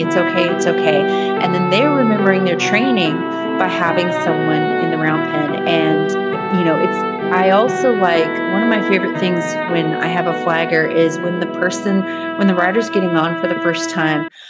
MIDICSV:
0, 0, Header, 1, 3, 480
1, 0, Start_track
1, 0, Key_signature, 1, "minor"
1, 0, Tempo, 904977
1, 16, Time_signature, 6, 3, 24, 8
1, 496, Tempo, 845070
1, 976, Tempo, 824176
1, 3376, Tempo, 855920
1, 3856, Tempo, 914634
1, 4336, Tempo, 972447
1, 4816, Tempo, 1047120
1, 5296, Tempo, 1212121
1, 5776, Tempo, 1142857
1, 7196, End_track
2, 0, Start_track
2, 0, Title_t, "Viola"
2, 0, Program_c, 0, 41
2, 14, Note_on_c, 0, 64, 56
2, 257, Note_on_c, 0, 67, 56
2, 265, Note_off_c, 0, 64, 0
2, 738, Note_on_c, 0, 69, 57
2, 746, Note_off_c, 0, 67, 0
2, 1213, Note_on_c, 0, 67, 52
2, 1222, Note_off_c, 0, 69, 0
2, 1454, Note_off_c, 0, 67, 0
2, 1457, Note_on_c, 0, 66, 50
2, 1716, Note_on_c, 0, 64, 46
2, 1725, Note_off_c, 0, 66, 0
2, 2186, Note_off_c, 0, 64, 0
2, 2189, Note_on_c, 0, 63, 47
2, 2426, Note_on_c, 0, 66, 55
2, 2434, Note_off_c, 0, 63, 0
2, 2895, Note_off_c, 0, 66, 0
2, 2898, Note_on_c, 0, 64, 48
2, 3129, Note_on_c, 0, 67, 56
2, 3138, Note_off_c, 0, 64, 0
2, 3614, Note_on_c, 0, 69, 54
2, 3623, Note_off_c, 0, 67, 0
2, 4093, Note_off_c, 0, 69, 0
2, 4098, Note_on_c, 0, 67, 49
2, 4339, Note_on_c, 0, 66, 52
2, 4346, Note_off_c, 0, 67, 0
2, 4571, Note_on_c, 0, 64, 46
2, 4579, Note_off_c, 0, 66, 0
2, 5046, Note_on_c, 0, 63, 42
2, 5053, Note_off_c, 0, 64, 0
2, 5294, Note_on_c, 0, 66, 39
2, 5300, Note_off_c, 0, 63, 0
2, 5763, Note_off_c, 0, 66, 0
2, 5765, Note_on_c, 0, 64, 33
2, 7196, Note_off_c, 0, 64, 0
2, 7196, End_track
3, 0, Start_track
3, 0, Title_t, "Grand piano"
3, 0, Program_c, 1, 0
3, 0, Control_c, 1, 64, 127
3, 17, Note_on_c, 1, 40, 39
3, 18, Note_on_c, 1, 28, 34
3, 25, Control_c, 1, 64, 0
3, 135, Control_c, 1, 64, 127
3, 252, Note_off_c, 1, 28, 0
3, 252, Note_off_c, 1, 40, 0
3, 263, Note_on_c, 1, 55, 27
3, 265, Note_on_c, 1, 59, 28
3, 268, Note_on_c, 1, 64, 28
3, 477, Note_off_c, 1, 55, 0
3, 478, Note_off_c, 1, 59, 0
3, 479, Note_off_c, 1, 64, 0
3, 491, Note_on_c, 1, 55, 29
3, 495, Note_on_c, 1, 59, 29
3, 497, Note_on_c, 1, 64, 31
3, 715, Note_off_c, 1, 55, 0
3, 717, Note_off_c, 1, 59, 0
3, 719, Note_off_c, 1, 64, 0
3, 740, Note_on_c, 1, 38, 41
3, 742, Note_on_c, 1, 26, 35
3, 749, Control_c, 1, 64, 0
3, 846, Control_c, 1, 64, 127
3, 969, Note_off_c, 1, 38, 0
3, 970, Note_off_c, 1, 26, 0
3, 978, Note_on_c, 1, 54, 28
3, 981, Note_on_c, 1, 59, 27
3, 983, Note_on_c, 1, 66, 29
3, 1195, Note_off_c, 1, 54, 0
3, 1196, Note_off_c, 1, 59, 0
3, 1197, Note_off_c, 1, 66, 0
3, 1213, Note_on_c, 1, 54, 26
3, 1215, Note_on_c, 1, 59, 26
3, 1218, Note_on_c, 1, 66, 31
3, 1439, Note_off_c, 1, 54, 0
3, 1440, Note_off_c, 1, 59, 0
3, 1442, Note_off_c, 1, 66, 0
3, 1456, Note_on_c, 1, 24, 33
3, 1456, Note_on_c, 1, 36, 37
3, 1475, Control_c, 1, 64, 0
3, 1567, Control_c, 1, 64, 127
3, 1700, Note_off_c, 1, 24, 0
3, 1700, Note_off_c, 1, 36, 0
3, 1709, Note_on_c, 1, 57, 24
3, 1711, Note_on_c, 1, 60, 27
3, 1714, Note_on_c, 1, 64, 28
3, 1926, Note_off_c, 1, 57, 0
3, 1927, Note_off_c, 1, 60, 0
3, 1929, Note_off_c, 1, 64, 0
3, 1944, Note_on_c, 1, 57, 25
3, 1950, Note_on_c, 1, 60, 27
3, 1954, Note_on_c, 1, 64, 28
3, 2160, Note_off_c, 1, 57, 0
3, 2163, Note_off_c, 1, 60, 0
3, 2165, Note_off_c, 1, 64, 0
3, 2184, Note_on_c, 1, 23, 34
3, 2184, Note_on_c, 1, 35, 38
3, 2196, Control_c, 1, 64, 0
3, 2281, Control_c, 1, 64, 127
3, 2419, Note_off_c, 1, 23, 0
3, 2419, Note_off_c, 1, 35, 0
3, 2423, Note_on_c, 1, 59, 26
3, 2424, Note_on_c, 1, 57, 26
3, 2428, Note_on_c, 1, 63, 28
3, 2643, Note_off_c, 1, 59, 0
3, 2644, Note_off_c, 1, 57, 0
3, 2646, Note_off_c, 1, 63, 0
3, 2663, Note_on_c, 1, 57, 26
3, 2667, Note_on_c, 1, 59, 26
3, 2668, Note_on_c, 1, 63, 27
3, 2877, Note_off_c, 1, 57, 0
3, 2879, Note_off_c, 1, 59, 0
3, 2880, Note_off_c, 1, 63, 0
3, 2904, Note_on_c, 1, 28, 33
3, 2906, Note_on_c, 1, 40, 34
3, 2914, Control_c, 1, 64, 0
3, 2995, Control_c, 1, 64, 127
3, 3130, Note_off_c, 1, 28, 0
3, 3131, Note_off_c, 1, 40, 0
3, 3140, Note_on_c, 1, 55, 25
3, 3141, Note_on_c, 1, 59, 27
3, 3146, Note_on_c, 1, 64, 28
3, 3355, Note_off_c, 1, 55, 0
3, 3355, Note_off_c, 1, 59, 0
3, 3358, Note_off_c, 1, 64, 0
3, 3375, Note_on_c, 1, 55, 27
3, 3376, Note_on_c, 1, 59, 27
3, 3382, Note_on_c, 1, 64, 29
3, 3590, Note_off_c, 1, 55, 0
3, 3590, Note_off_c, 1, 59, 0
3, 3593, Note_off_c, 1, 64, 0
3, 3610, Note_on_c, 1, 40, 34
3, 3612, Note_on_c, 1, 28, 33
3, 3847, Note_off_c, 1, 40, 0
3, 3849, Note_off_c, 1, 28, 0
3, 3856, Note_on_c, 1, 55, 25
3, 3857, Note_on_c, 1, 59, 26
3, 3859, Note_on_c, 1, 64, 28
3, 4071, Note_off_c, 1, 55, 0
3, 4072, Note_off_c, 1, 59, 0
3, 4073, Note_off_c, 1, 64, 0
3, 4094, Note_on_c, 1, 55, 26
3, 4095, Note_on_c, 1, 59, 26
3, 4099, Note_on_c, 1, 64, 30
3, 4316, Note_off_c, 1, 55, 0
3, 4316, Note_off_c, 1, 59, 0
3, 4318, Note_off_c, 1, 64, 0
3, 4331, Note_on_c, 1, 28, 30
3, 4332, Note_on_c, 1, 40, 36
3, 4347, Control_c, 1, 64, 0
3, 4451, Control_c, 1, 64, 127
3, 4563, Note_off_c, 1, 28, 0
3, 4563, Note_off_c, 1, 40, 0
3, 4566, Note_on_c, 1, 57, 25
3, 4567, Note_on_c, 1, 59, 23
3, 4568, Note_on_c, 1, 63, 27
3, 4793, Note_off_c, 1, 57, 0
3, 4793, Note_off_c, 1, 59, 0
3, 4794, Note_off_c, 1, 63, 0
3, 4814, Note_on_c, 1, 59, 25
3, 4815, Note_on_c, 1, 57, 26
3, 4817, Note_on_c, 1, 63, 28
3, 5028, Note_off_c, 1, 59, 0
3, 5029, Note_off_c, 1, 57, 0
3, 5030, Note_off_c, 1, 63, 0
3, 5046, Note_on_c, 1, 28, 32
3, 5046, Note_on_c, 1, 40, 29
3, 5288, Note_off_c, 1, 28, 0
3, 5288, Note_off_c, 1, 40, 0
3, 5293, Note_on_c, 1, 57, 22
3, 5296, Note_on_c, 1, 59, 22
3, 5297, Note_on_c, 1, 63, 24
3, 5519, Note_off_c, 1, 57, 0
3, 5521, Note_off_c, 1, 59, 0
3, 5522, Note_off_c, 1, 63, 0
3, 5536, Note_on_c, 1, 57, 21
3, 5537, Note_on_c, 1, 59, 21
3, 5540, Note_on_c, 1, 63, 23
3, 5760, Note_off_c, 1, 57, 0
3, 5761, Note_off_c, 1, 59, 0
3, 5762, Note_off_c, 1, 63, 0
3, 5776, Note_on_c, 1, 28, 26
3, 5786, Control_c, 1, 64, 0
3, 5821, Note_on_c, 1, 35, 23
3, 5867, Note_on_c, 1, 52, 22
3, 5892, Control_c, 1, 64, 127
3, 5914, Note_on_c, 1, 56, 22
3, 5960, Note_on_c, 1, 59, 22
3, 6006, Note_on_c, 1, 64, 23
3, 7196, Note_off_c, 1, 28, 0
3, 7196, Note_off_c, 1, 35, 0
3, 7196, Note_off_c, 1, 52, 0
3, 7196, Note_off_c, 1, 56, 0
3, 7196, Note_off_c, 1, 59, 0
3, 7196, Note_off_c, 1, 64, 0
3, 7196, End_track
0, 0, End_of_file